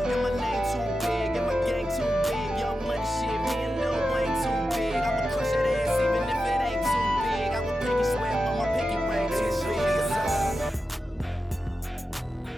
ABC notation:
X:1
M:6/8
L:1/16
Q:3/8=123
K:Gmix
V:1 name="Accordion"
z12 | z12 | z12 | z8 z2 d2 |
c4 a2 g3 f e2 | f4 d2 c6 | c4 a2 g3 f e2 | b4 a2 g2 e2 d2 |
B2 g2 a2 g4 e2 | f2 e4 c4 e2 | d4 a2 g3 z d2 |]
V:2 name="Flute"
B4 a2 g3 f e2 | f2 e2 d2 c4 e2 | d4 a2 g3 z d2 | a8- a2 d2 |
c4 a2 g3 f e2 | f2 e2 d2 c4 d2 | c4 a2 g3 f e2 | b4 a2 g2 e2 d2 |
B4 a2 g3 f e2 | f2 e2 d2 c4 e2 | d4 a2 g3 z d2 |]
V:3 name="Bouzouki"
[G,,G,B,D]4 [G,,G,B,D]2 [G,,G,B,D]4 [G,B,D]2 | [A,,F,DE]4 [A,,F,DE]2 [A,,F,DE]4 [F,DE]2 | [G,,D,B,D]4 [G,,D,B,D]2 [G,,D,B,D]4 [D,B,D]2 | [A,,E,CE]4 [A,,E,CE]2 [A,,E,CE]4 [E,CE]2 |
[A,,E,CE]4 [A,,E,CE]2 [A,,E,CE]4 [E,CE]2 | [G,,D,CD]4 [G,,D,CD]2 [G,,D,CD]4 [D,CD]2 | [A,,F,DE]4 [A,,F,DE]2 [A,,F,DE]4 [F,DE]2 | [G,,D,B,D]4 [G,,D,B,D]2 [G,,D,B,D]4 [D,B,D]2 |
[G,,D,B,D]4 [G,,D,B,D]2 [G,,D,B,D]4 [D,B,D]2 | [A,,F,DE]4 [A,,F,DE]2 [A,,F,DE]4 [F,DE]2 | [G,,D,B,D]4 [G,,D,B,D]2 [G,,D,B,D]4 [D,B,D]2 |]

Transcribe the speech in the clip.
And my name too big, and my gang too big. Young money shit, me and Lil Wayne too big. I'ma crush that ass even if it ain't too big. I would pinky swear, but my pinky ring too Bitch, who big. do you What's love?